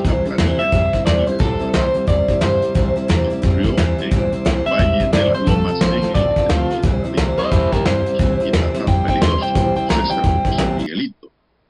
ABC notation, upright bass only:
X:1
M:4/4
L:1/8
Q:"Swing" 1/4=176
K:C
V:1 name="Upright bass" clef=bass
C,, z E,, z F,, z E,, z | A,,, z C,, z E,, z G,, z | C,, z E,, z F,, z E,, z | A,,, z C,, z E,, z G,, z |
F,,, z A,,, z A,,, z D,, z | C,, z C,, z E,, z G,, z | C,, z E,, z F,, z E,, z | A,,, z C,, z E,, z A,,, z |]